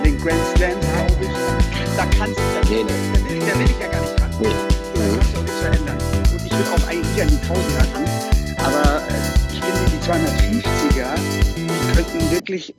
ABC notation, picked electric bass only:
X:1
M:4/4
L:1/16
Q:"Swing 16ths" 1/4=116
K:Gmix
V:1 name="Picked electric bass" clef=bass
D,, z A,,, z3 D,, z C,, D,, z A,,,2 A,,, A,,, D,, | G,, z G,,, z3 G,,3 E, z B,, z2 E,,, z | E,, z E,,, z3 E,, z D,, E,, z E,,,2 D,, E,,, G,, | A,,, z A,, z3 A,,,3 E,, z D,, z2 A,, z |
D,, z A,,, z3 D,, z C,, D,, z A,,,2 A,,, A,,, D,, | G,, z G,,, z3 G,,3 E, z B,, z2 E,,, z |]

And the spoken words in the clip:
den Grand Slams, glaube ich, nein, da, nein. da kannst, da, Nee, da, nee. da, will ich, da will ich ja gar nicht ran. Nee. Ja? Da Mhm. kannst du auch nichts verändern. Und ich will auch eigentlich nicht an die Tausender ran. Aber äh, ich finde, die 250er, die könnten wirklich,